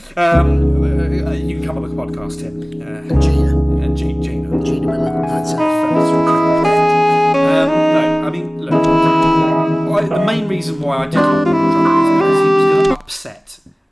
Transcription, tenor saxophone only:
5.59 D#4
5.94 E4
6.64 G#4
7.34 C#4
7.68 D#4
8.72 E4
11.17 D4
11.45 F4
11.53 E4
12.21 G4
12.91 C4

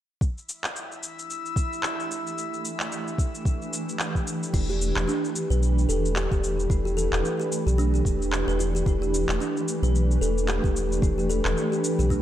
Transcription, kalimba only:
4.54 E4
4.69 G4
5.08 D4
5.50 B4
5.89 A4
6.16 G4
6.32 G4
6.70 E4
6.85 G4
6.97 A4
7.40 G4
7.67 G4
7.78 D4
7.94 G4
8.48 B4
8.59 E4
8.75 G4
8.86 E4
9.02 G4
9.40 D4
9.83 B4
10.21 A4
10.48 G4
10.64 G4
11.02 E4
11.18 G4
11.29 A4
11.72 G4
11.99 G4
12.10 D4

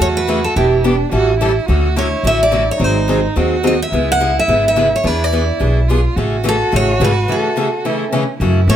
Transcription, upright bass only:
0.00 E2
0.56 E1
1.12 A1
1.69 D2
2.23 A1
2.80 G#1
3.36 D#2
3.92 C#2
4.48 G#1
5.04 E2
5.60 B1
6.16 A1
6.73 A1
7.00 G#1
8.40 F#2
8.67 A2

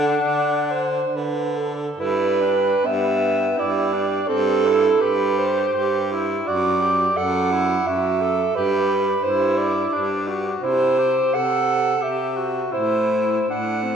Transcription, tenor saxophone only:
Already playing: D4
1.99 E4
2.41 D4
2.84 B3
3.58 E4
3.93 D4
4.29 C4
4.66 E4
5.01 G4
5.74 G4
6.12 E4
6.47 F#4
6.81 G4
7.17 A4
7.51 E4
7.87 F#4
8.21 A4
8.56 G4
9.23 E4
9.93 D4
10.27 F#4
10.63 E4
10.98 G4
11.35 A4
12.01 G4
12.37 F#4
12.72 E4
13.48 D4
13.83 C4

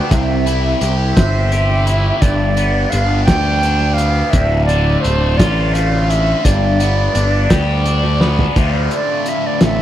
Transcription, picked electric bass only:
0.11 C2
0.81 C2
1.17 G1
2.22 G1
2.93 G1
3.28 D2
4.34 D1
5.05 D1
5.39 A1
6.45 G1
7.15 G1
7.51 D2
8.56 D2
9.63 A1

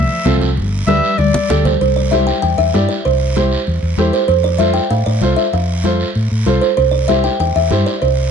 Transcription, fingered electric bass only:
0.26 C2
0.57 G1
0.87 D2
1.19 D2
1.50 D2
1.81 C2
2.43 E2
2.58 E2
2.74 G2
3.06 C2
3.68 E2
3.83 E2
3.98 E2
4.29 F2
4.91 A2
5.07 A2
5.22 C2
5.53 F2
6.16 A2
6.32 A2
6.47 C2
6.78 C2
7.40 E2
7.56 E2
7.71 G2
8.02 C2

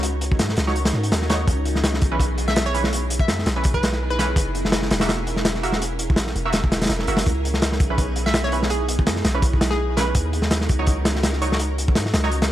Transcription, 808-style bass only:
Already playing: C#2
0.39 G#2
0.57 C#2
0.93 G#2
1.12 D#2
1.48 C#2
2.02 B1
3.28 F#2
3.46 B1
4.36 F#1
4.91 E1
6.18 A#1
6.36 E1
6.90 E1
7.08 F#1
7.27 C#2
7.80 B1
9.07 F#2
9.25 B1
10.15 D#2
10.69 C#2
11.96 G#2
12.14 C#2

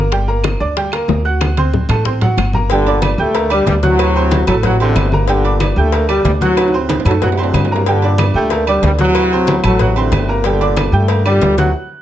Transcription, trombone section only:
2.71 G2 A#2 D3
3.19 D3 A3
3.52 G3
3.67 G3
3.83 A2 C3 F#3
4.48 F#3
4.64 A2 C3 F#3
4.80 F#2 A2 D3
5.28 G2 A#2 D3
5.76 D3 A3
6.09 G3
6.25 G3
6.41 A2 C3 F#3
7.06 F#3
7.22 A2 C3 F#3
7.39 A2 D3 F#3
7.88 G2 A#2 D3
8.35 D3 A3
8.68 G3
8.84 G3
9.00 A2 C3 F#3
9.65 F#3
9.81 A2 C3 F#3
9.98 F#2 A2 D3
10.46 G2 A#2 D3
10.94 D3 A3
11.26 A#2 D3 G3
11.58 A2 C3 F#3

